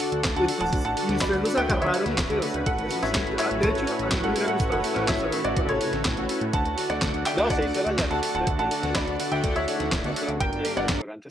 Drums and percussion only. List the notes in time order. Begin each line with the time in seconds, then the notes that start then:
0.00 open hi-hat
0.12 closed hi-hat
0.24 kick, snare, clap, closed hi-hat
0.36 closed hi-hat
0.48 open hi-hat
0.61 closed hi-hat
0.73 kick, closed hi-hat
0.85 closed hi-hat
0.97 open hi-hat
1.09 snare, closed hi-hat
1.21 kick, snare, clap, closed hi-hat
1.33 closed hi-hat
1.45 open hi-hat
1.58 closed hi-hat
1.70 kick, closed hi-hat
1.82 closed hi-hat
1.94 open hi-hat
2.06 snare, closed hi-hat
2.18 kick, snare, clap, closed hi-hat
2.30 closed hi-hat
2.42 open hi-hat
2.54 closed hi-hat
2.66 kick, closed hi-hat
2.78 closed hi-hat
2.91 open hi-hat
3.03 snare, closed hi-hat
3.15 kick, snare, clap, closed hi-hat
3.27 closed hi-hat
3.39 clap, open hi-hat
3.51 closed hi-hat
3.63 kick, closed hi-hat
3.75 closed hi-hat
3.87 open hi-hat
3.99 closed hi-hat
4.11 kick, snare, clap, closed hi-hat
4.24 closed hi-hat
4.36 open hi-hat
4.48 closed hi-hat
4.60 kick, closed hi-hat
4.72 closed hi-hat
4.84 open hi-hat
4.96 snare, closed hi-hat
5.08 kick, snare, clap, closed hi-hat
5.20 closed hi-hat
5.32 open hi-hat
5.44 closed hi-hat
5.57 kick, closed hi-hat
5.69 closed hi-hat
5.81 open hi-hat
5.93 snare, closed hi-hat
6.05 kick, snare, clap, closed hi-hat
6.17 closed hi-hat
6.29 open hi-hat
6.41 closed hi-hat
6.53 kick, closed hi-hat
6.65 closed hi-hat
6.78 open hi-hat
6.90 snare, closed hi-hat
7.02 kick, snare, clap, closed hi-hat
7.14 closed hi-hat
7.26 clap, open hi-hat
7.38 closed hi-hat
7.50 kick, closed hi-hat
7.62 closed hi-hat
7.74 open hi-hat
7.87 closed hi-hat
7.99 kick, snare, clap, closed hi-hat
8.11 closed hi-hat
8.23 open hi-hat
8.35 closed hi-hat
8.47 kick, closed hi-hat
8.59 closed hi-hat
8.71 open hi-hat
8.83 snare, closed hi-hat
8.95 kick, snare, clap, closed hi-hat
9.08 closed hi-hat
9.20 open hi-hat
9.32 closed hi-hat
9.44 kick, closed hi-hat
9.56 closed hi-hat
9.68 open hi-hat
9.80 snare, closed hi-hat
9.92 kick, snare, clap, closed hi-hat
10.04 closed hi-hat
10.16 open hi-hat
10.29 closed hi-hat
10.40 kick, closed hi-hat
10.53 closed hi-hat
10.65 open hi-hat
10.77 snare, closed hi-hat
10.89 kick, snare, clap, closed hi-hat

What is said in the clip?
Entonces, y ustedes los agarraron y qué, o sea, eso sí, yo- ah, de hecho, a mí me hubiera gustado estar ahí solamente para ver ese momento. No, se hizo el allanamiento en el, en, en el, no solamente en el restaurante,